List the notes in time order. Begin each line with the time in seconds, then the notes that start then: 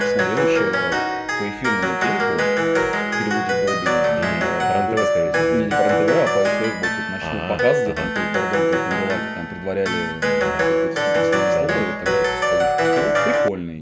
0.01 B4
0.19 F#3 C#5
0.37 E3
0.56 A#3
0.74 C#4
0.92 D#4 F#4
1.29 G#4
1.65 A#3 A#4
1.83 F#3
2.01 G#3 F#4
2.20 A#3
2.39 G#3 B4
2.57 E3
2.75 F#3 A#4
2.93 G#3
3.12 G#4
3.31 F#4
3.49 B4
3.67 D#5
3.86 F#3 D5
4.04 A3
4.23 G#3 E5
4.41 F#3
4.60 F#5
4.97 D5
5.34 E3 G#5
5.71 D3 F#5
5.89 E3
6.08 F#3 E5
6.26 D5
6.45 G#3 G#5
6.64 B5
6.83 A3 A5
7.59 B3
7.97 A3
8.16 G#3
8.34 F#3
8.54 E3
8.73 F#3
8.91 G#3
9.10 A3
9.86 A3 A4
10.22 G#3 B4
10.41 F#3
10.59 E3 C#5
10.96 D3 A4
11.15 E3
11.32 F#3 D5
11.69 G#3 C#5
12.06 F#3 B4
12.24 A4
12.42 D5
12.60 F#5
12.78 E3 E5
12.85 F#5
12.93 D3 E5
13.15 C#3 D5
13.34 D3